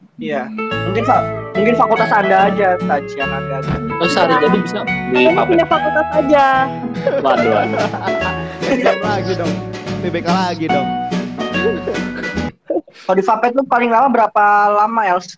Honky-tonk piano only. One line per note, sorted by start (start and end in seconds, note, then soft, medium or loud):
1.13 1.53 A3 medium
1.13 1.53 C#4 medium
1.13 1.53 E4 soft
1.13 1.53 A4 medium
1.55 2.19 A3 medium
1.55 2.19 C#4 soft
1.55 2.19 E4 soft
1.55 2.19 A4 medium
4.45 5.09 A3 medium
4.45 5.09 B3 medium
4.45 5.09 D#4 medium
4.45 5.09 F#4 medium
6.82 7.35 G#3 medium
6.82 7.34 B3 medium
6.82 7.35 E4 medium
6.82 7.35 G#4 medium
7.65 7.77 A3 medium
7.65 7.78 C#4 medium
7.65 7.78 E4 medium
7.65 7.78 A4 medium
8.06 8.59 A3 medium
8.06 8.59 C#4 medium
8.06 8.59 E4 medium
8.06 8.59 F#4 medium
9.03 10.19 A3 medium
9.03 10.19 C#4 medium
9.03 10.19 D4 medium
9.03 10.19 F#4 medium
10.68 10.94 A3 medium
10.68 10.94 B3 medium
10.68 10.94 D#4 medium
10.68 10.94 F#4 medium
11.37 11.90 A3 medium
11.37 11.90 B3 medium
11.37 11.90 D#4 medium
11.37 11.91 F#4 medium
12.36 12.49 G#3 medium
12.36 12.49 B3 soft
12.36 12.49 E4 soft
12.36 12.49 G#4 medium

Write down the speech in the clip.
Iya. Hmm. Mungkin mungkin fakultas Anda aja Taj yang agak-agak. Oh, sehari jadi bisa di Makanya pindah fakultas aja. Waduh, waduh. SBM lagi dong. UTBK lagi dong. Kalau di Vapet tuh paling lama berapa lama Els?